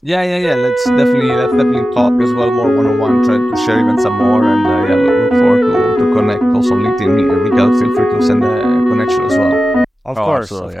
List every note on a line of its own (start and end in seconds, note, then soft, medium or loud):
0.44 0.84 B4 medium
0.85 1.18 B3 medium
0.85 1.22 B4 medium
1.21 1.52 A4 medium
1.29 1.46 F#4 medium
1.52 1.68 B3 medium
1.52 1.93 G#4 medium
1.74 1.91 F#4 soft
1.97 2.30 B3 medium
2.19 2.65 F#4 medium
2.41 2.57 F#4 medium
2.64 2.80 C#4 medium
2.64 3.08 G#4 medium
2.85 3.02 A4 soft
3.06 3.41 B3 medium
3.06 3.54 F#4 medium
3.52 3.97 D#4 medium
3.52 3.69 F#4 medium
3.75 3.91 B3 soft
3.97 4.13 F#4 medium
3.97 4.38 F#4 medium
4.20 4.53 B3 medium
4.42 4.86 D#4 medium
4.65 4.81 F#4 medium
4.85 5.03 C#4 medium
4.85 5.30 B4 medium
5.08 5.24 A4 medium
5.31 5.64 B3 medium
5.31 5.64 B4 medium
5.62 5.98 A4 medium
5.74 5.91 F#4 medium
5.96 6.13 B3 soft
5.96 6.41 G#4 medium
6.20 6.36 F#4 soft
6.41 6.74 B3 medium
6.63 7.07 F#4 medium
6.85 7.02 F#4 medium
7.06 7.24 C#4 medium
7.06 7.53 G#4 medium
7.29 7.46 A4 soft
7.51 7.85 B3 medium
7.51 7.96 F#4 medium
7.95 8.13 F#4 medium
7.95 8.40 G#4 medium
8.19 8.36 B3 medium
8.41 8.58 F#4 soft
8.41 8.83 F#4 medium
8.63 8.97 B3 medium
8.85 9.32 F#4 medium
9.07 9.24 F#4 medium
9.29 9.46 C#4 medium
9.29 9.75 D#5 medium
9.52 9.69 A4 medium
9.74 9.85 B3 medium
9.74 9.85 D#5 medium